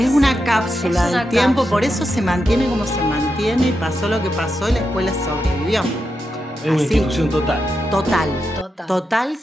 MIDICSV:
0, 0, Header, 1, 7, 480
1, 0, Start_track
1, 0, Key_signature, -5, "minor"
1, 0, Tempo, 746269
1, 142, Time_signature, 6, 3, 24, 8
1, 5540, End_track
2, 0, Start_track
2, 0, Title_t, "Upright piano"
2, 0, Program_c, 0, 0
2, 0, Control_c, 0, 64, 127
2, 0, Note_on_c, 0, 63, 56
2, 0, Note_on_c, 0, 66, 50
2, 0, Note_on_c, 0, 70, 62
2, 109, Note_off_c, 0, 63, 0
2, 115, Note_off_c, 0, 66, 0
2, 118, Note_off_c, 0, 70, 0
2, 139, Note_on_c, 0, 60, 56
2, 142, Note_on_c, 0, 65, 53
2, 145, Note_on_c, 0, 70, 61
2, 151, Control_c, 0, 64, 0
2, 253, Control_c, 0, 64, 127
2, 844, Note_off_c, 0, 60, 0
2, 849, Note_off_c, 0, 65, 0
2, 854, Note_on_c, 0, 60, 54
2, 859, Note_on_c, 0, 65, 51
2, 863, Note_on_c, 0, 69, 60
2, 866, Note_off_c, 0, 70, 0
2, 871, Control_c, 0, 64, 0
2, 965, Control_c, 0, 64, 127
2, 1578, Note_on_c, 0, 58, 83
2, 1581, Note_off_c, 0, 60, 0
2, 1581, Note_on_c, 0, 49, 69
2, 1583, Note_off_c, 0, 65, 0
2, 1585, Note_off_c, 0, 69, 0
2, 1585, Note_on_c, 0, 63, 70
2, 1587, Note_on_c, 0, 46, 69
2, 1591, Note_on_c, 0, 68, 66
2, 1594, Control_c, 0, 64, 0
2, 1596, Note_on_c, 0, 72, 85
2, 1689, Control_c, 0, 64, 127
2, 2281, Note_off_c, 0, 46, 0
2, 2997, Note_off_c, 0, 58, 0
2, 2998, Note_off_c, 0, 49, 0
2, 3000, Note_off_c, 0, 63, 0
2, 3003, Note_off_c, 0, 68, 0
2, 3006, Note_off_c, 0, 72, 0
2, 3022, Note_on_c, 0, 58, 67
2, 3024, Note_on_c, 0, 63, 57
2, 3029, Note_on_c, 0, 77, 59
2, 3032, Note_on_c, 0, 46, 64
2, 3035, Note_on_c, 0, 66, 60
2, 3036, Control_c, 0, 64, 0
2, 3038, Note_on_c, 0, 72, 56
2, 3074, Note_off_c, 0, 72, 0
2, 3077, Note_on_c, 0, 73, 77
2, 3151, Control_c, 0, 64, 127
2, 3722, Note_off_c, 0, 46, 0
2, 4436, Note_off_c, 0, 58, 0
2, 4437, Note_off_c, 0, 63, 0
2, 4439, Note_off_c, 0, 77, 0
2, 4442, Note_off_c, 0, 66, 0
2, 4461, Note_on_c, 0, 58, 83
2, 4464, Note_off_c, 0, 73, 0
2, 4464, Note_on_c, 0, 63, 75
2, 4465, Note_on_c, 0, 60, 72
2, 4466, Note_on_c, 0, 48, 77
2, 4468, Note_on_c, 0, 66, 75
2, 4470, Note_on_c, 0, 72, 89
2, 4473, Control_c, 0, 64, 0
2, 4589, Control_c, 0, 64, 127
2, 5157, Note_off_c, 0, 48, 0
2, 5166, Note_off_c, 0, 63, 0
2, 5171, Note_off_c, 0, 66, 0
2, 5174, Note_on_c, 0, 57, 72
2, 5175, Note_off_c, 0, 72, 0
2, 5176, Note_on_c, 0, 63, 65
2, 5176, Note_on_c, 0, 65, 63
2, 5180, Note_off_c, 0, 58, 0
2, 5181, Note_on_c, 0, 66, 68
2, 5182, Note_off_c, 0, 60, 0
2, 5184, Note_on_c, 0, 72, 77
2, 5191, Control_c, 0, 64, 0
2, 5312, Control_c, 0, 64, 127
2, 5540, Note_off_c, 0, 57, 0
2, 5540, Note_off_c, 0, 63, 0
2, 5540, Note_off_c, 0, 65, 0
2, 5540, Note_off_c, 0, 66, 0
2, 5540, Note_off_c, 0, 72, 0
2, 5540, End_track
3, 0, Start_track
3, 0, Title_t, "String section"
3, 0, Program_c, 1, 48
3, 1842, Note_on_c, 1, 61, 77
3, 1845, Note_on_c, 1, 60, 76
3, 1851, Note_on_c, 1, 68, 112
3, 2293, Note_off_c, 1, 68, 0
3, 2305, Note_off_c, 1, 61, 0
3, 2313, Note_on_c, 1, 61, 76
3, 2313, Note_on_c, 1, 63, 77
3, 2323, Note_on_c, 1, 70, 94
3, 2530, Note_off_c, 1, 60, 0
3, 3004, Note_off_c, 1, 61, 0
3, 3004, Note_off_c, 1, 63, 0
3, 3009, Note_off_c, 1, 70, 0
3, 3040, Note_on_c, 1, 61, 73
3, 3044, Note_on_c, 1, 66, 76
3, 3044, Note_on_c, 1, 70, 110
3, 3726, Note_off_c, 1, 61, 0
3, 3729, Note_off_c, 1, 66, 0
3, 3729, Note_off_c, 1, 70, 0
3, 3756, Note_on_c, 1, 66, 71
3, 3760, Note_on_c, 1, 63, 56
3, 3761, Note_on_c, 1, 61, 58
3, 4290, Note_off_c, 1, 66, 0
3, 4445, Note_off_c, 1, 63, 0
3, 4446, Note_off_c, 1, 61, 0
3, 4696, Note_on_c, 1, 68, 108
3, 4704, Note_on_c, 1, 63, 79
3, 5152, Note_off_c, 1, 68, 0
3, 5156, Note_off_c, 1, 63, 0
3, 5188, Note_on_c, 1, 63, 71
3, 5190, Note_on_c, 1, 69, 110
3, 5191, Note_on_c, 1, 60, 68
3, 5540, Note_off_c, 1, 60, 0
3, 5540, Note_off_c, 1, 63, 0
3, 5540, Note_off_c, 1, 69, 0
3, 5540, End_track
4, 0, Start_track
4, 0, Title_t, "Tonewheel organ"
4, 0, Program_c, 2, 16
4, 0, Note_on_c, 2, 58, 53
4, 0, Note_on_c, 2, 63, 58
4, 0, Note_on_c, 2, 66, 74
4, 116, Note_off_c, 2, 58, 0
4, 116, Note_off_c, 2, 63, 0
4, 140, Note_on_c, 2, 53, 47
4, 142, Note_on_c, 2, 58, 47
4, 144, Note_on_c, 2, 60, 47
4, 155, Note_on_c, 2, 65, 62
4, 164, Note_off_c, 2, 66, 0
4, 838, Note_off_c, 2, 53, 0
4, 843, Note_off_c, 2, 58, 0
4, 846, Note_off_c, 2, 60, 0
4, 849, Note_off_c, 2, 65, 0
4, 868, Note_on_c, 2, 53, 47
4, 869, Note_on_c, 2, 57, 42
4, 869, Note_on_c, 2, 60, 47
4, 880, Note_on_c, 2, 66, 57
4, 933, Note_off_c, 2, 66, 0
4, 945, Note_on_c, 2, 65, 50
4, 992, Note_on_c, 2, 63, 54
4, 995, Note_off_c, 2, 65, 0
4, 1048, Note_off_c, 2, 63, 0
4, 1055, Note_on_c, 2, 65, 52
4, 1109, Note_off_c, 2, 65, 0
4, 1562, Note_off_c, 2, 53, 0
4, 1562, Note_off_c, 2, 57, 0
4, 1563, Note_off_c, 2, 60, 0
4, 1590, Note_on_c, 2, 49, 61
4, 1590, Note_on_c, 2, 72, 69
4, 1595, Note_on_c, 2, 68, 82
4, 1597, Note_on_c, 2, 51, 76
4, 3003, Note_off_c, 2, 49, 0
4, 3003, Note_off_c, 2, 72, 0
4, 3005, Note_off_c, 2, 68, 0
4, 3007, Note_off_c, 2, 51, 0
4, 3023, Note_on_c, 2, 61, 57
4, 3023, Note_on_c, 2, 66, 56
4, 3023, Note_on_c, 2, 77, 75
4, 3024, Note_on_c, 2, 51, 62
4, 4436, Note_off_c, 2, 61, 0
4, 4437, Note_off_c, 2, 51, 0
4, 4437, Note_off_c, 2, 66, 0
4, 4437, Note_off_c, 2, 77, 0
4, 4451, Note_on_c, 2, 58, 70
4, 4453, Note_on_c, 2, 60, 74
4, 4455, Note_on_c, 2, 51, 70
4, 4456, Note_on_c, 2, 66, 82
4, 5174, Note_on_c, 2, 53, 67
4, 5175, Note_off_c, 2, 58, 0
4, 5176, Note_off_c, 2, 60, 0
4, 5176, Note_on_c, 2, 63, 58
4, 5177, Note_off_c, 2, 51, 0
4, 5178, Note_off_c, 2, 66, 0
4, 5178, Note_on_c, 2, 54, 74
4, 5178, Note_on_c, 2, 57, 61
4, 5540, Note_off_c, 2, 53, 0
4, 5540, Note_off_c, 2, 54, 0
4, 5540, Note_off_c, 2, 57, 0
4, 5540, Note_off_c, 2, 63, 0
4, 5540, End_track
5, 0, Start_track
5, 0, Title_t, "French horn section"
5, 0, Program_c, 3, 60
5, 0, Note_on_c, 3, 54, 64
5, 0, Note_on_c, 3, 58, 58
5, 0, Note_on_c, 3, 63, 54
5, 0, Note_on_c, 3, 66, 66
5, 113, Note_off_c, 3, 58, 0
5, 114, Note_off_c, 3, 66, 0
5, 127, Note_off_c, 3, 63, 0
5, 128, Note_off_c, 3, 54, 0
5, 144, Note_on_c, 3, 53, 66
5, 144, Note_on_c, 3, 65, 66
5, 145, Note_on_c, 3, 58, 56
5, 148, Note_on_c, 3, 60, 55
5, 853, Note_off_c, 3, 60, 0
5, 854, Note_on_c, 3, 57, 51
5, 858, Note_off_c, 3, 58, 0
5, 861, Note_on_c, 3, 60, 48
5, 1572, Note_off_c, 3, 53, 0
5, 1572, Note_off_c, 3, 65, 0
5, 1574, Note_off_c, 3, 57, 0
5, 1577, Note_off_c, 3, 60, 0
5, 5540, End_track
6, 0, Start_track
6, 0, Title_t, "Fingered electric bass"
6, 0, Program_c, 4, 33
6, 0, Note_on_c, 4, 34, 77
6, 116, Note_off_c, 4, 34, 0
6, 138, Note_on_c, 4, 41, 88
6, 596, Note_off_c, 4, 41, 0
6, 623, Note_on_c, 4, 46, 82
6, 844, Note_off_c, 4, 46, 0
6, 863, Note_on_c, 4, 41, 77
6, 1560, Note_off_c, 4, 41, 0
6, 1582, Note_on_c, 4, 34, 96
6, 2039, Note_off_c, 4, 34, 0
6, 2065, Note_on_c, 4, 39, 83
6, 2286, Note_off_c, 4, 39, 0
6, 2306, Note_on_c, 4, 41, 93
6, 3001, Note_off_c, 4, 41, 0
6, 3022, Note_on_c, 4, 34, 92
6, 3478, Note_off_c, 4, 34, 0
6, 3502, Note_on_c, 4, 41, 81
6, 3725, Note_off_c, 4, 41, 0
6, 3744, Note_on_c, 4, 46, 85
6, 4437, Note_off_c, 4, 46, 0
6, 4459, Note_on_c, 4, 36, 102
6, 4914, Note_off_c, 4, 36, 0
6, 4943, Note_on_c, 4, 39, 90
6, 5163, Note_off_c, 4, 39, 0
6, 5180, Note_on_c, 4, 29, 98
6, 5540, Note_off_c, 4, 29, 0
6, 5540, End_track
7, 0, Start_track
7, 0, Title_t, "Drums"
7, 139, Note_on_c, 9, 42, 65
7, 141, Note_on_c, 9, 36, 84
7, 204, Note_off_c, 9, 42, 0
7, 205, Note_off_c, 9, 36, 0
7, 390, Note_on_c, 9, 42, 40
7, 455, Note_off_c, 9, 42, 0
7, 622, Note_on_c, 9, 42, 55
7, 624, Note_on_c, 9, 36, 84
7, 635, Note_on_c, 9, 38, 25
7, 686, Note_off_c, 9, 42, 0
7, 688, Note_off_c, 9, 36, 0
7, 699, Note_off_c, 9, 38, 0
7, 879, Note_on_c, 9, 38, 45
7, 943, Note_off_c, 9, 38, 0
7, 1102, Note_on_c, 9, 48, 65
7, 1167, Note_off_c, 9, 48, 0
7, 1228, Note_on_c, 9, 47, 61
7, 1292, Note_off_c, 9, 47, 0
7, 1341, Note_on_c, 9, 45, 72
7, 1406, Note_off_c, 9, 45, 0
7, 1459, Note_on_c, 9, 43, 64
7, 1524, Note_off_c, 9, 43, 0
7, 1580, Note_on_c, 9, 49, 97
7, 1583, Note_on_c, 9, 36, 102
7, 1644, Note_off_c, 9, 49, 0
7, 1647, Note_off_c, 9, 36, 0
7, 1821, Note_on_c, 9, 42, 50
7, 1886, Note_off_c, 9, 42, 0
7, 2056, Note_on_c, 9, 42, 60
7, 2120, Note_off_c, 9, 42, 0
7, 2302, Note_on_c, 9, 42, 76
7, 2319, Note_on_c, 9, 38, 105
7, 2366, Note_off_c, 9, 42, 0
7, 2383, Note_off_c, 9, 38, 0
7, 2539, Note_on_c, 9, 42, 60
7, 2603, Note_off_c, 9, 42, 0
7, 2779, Note_on_c, 9, 42, 75
7, 2844, Note_off_c, 9, 42, 0
7, 3021, Note_on_c, 9, 42, 82
7, 3022, Note_on_c, 9, 36, 98
7, 3086, Note_off_c, 9, 42, 0
7, 3087, Note_off_c, 9, 36, 0
7, 3265, Note_on_c, 9, 42, 54
7, 3330, Note_off_c, 9, 42, 0
7, 3497, Note_on_c, 9, 42, 67
7, 3504, Note_on_c, 9, 36, 85
7, 3510, Note_on_c, 9, 38, 32
7, 3561, Note_off_c, 9, 42, 0
7, 3568, Note_off_c, 9, 36, 0
7, 3574, Note_off_c, 9, 38, 0
7, 3739, Note_on_c, 9, 42, 75
7, 3756, Note_on_c, 9, 38, 103
7, 3804, Note_off_c, 9, 42, 0
7, 3821, Note_off_c, 9, 38, 0
7, 3982, Note_on_c, 9, 42, 58
7, 4047, Note_off_c, 9, 42, 0
7, 4221, Note_on_c, 9, 42, 68
7, 4286, Note_off_c, 9, 42, 0
7, 4458, Note_on_c, 9, 42, 78
7, 4461, Note_on_c, 9, 36, 95
7, 4522, Note_off_c, 9, 42, 0
7, 4525, Note_off_c, 9, 36, 0
7, 4697, Note_on_c, 9, 42, 46
7, 4761, Note_off_c, 9, 42, 0
7, 4937, Note_on_c, 9, 42, 65
7, 5001, Note_off_c, 9, 42, 0
7, 5176, Note_on_c, 9, 42, 77
7, 5193, Note_on_c, 9, 38, 98
7, 5240, Note_off_c, 9, 42, 0
7, 5257, Note_off_c, 9, 38, 0
7, 5422, Note_on_c, 9, 42, 61
7, 5486, Note_off_c, 9, 42, 0
7, 5540, End_track
0, 0, End_of_file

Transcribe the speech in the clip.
Es una cápsula del tiempo, por eso se mantiene como se mantiene y pasó lo que pasó y la escuela sobrevivió. Claro, es una institución total. Total, total.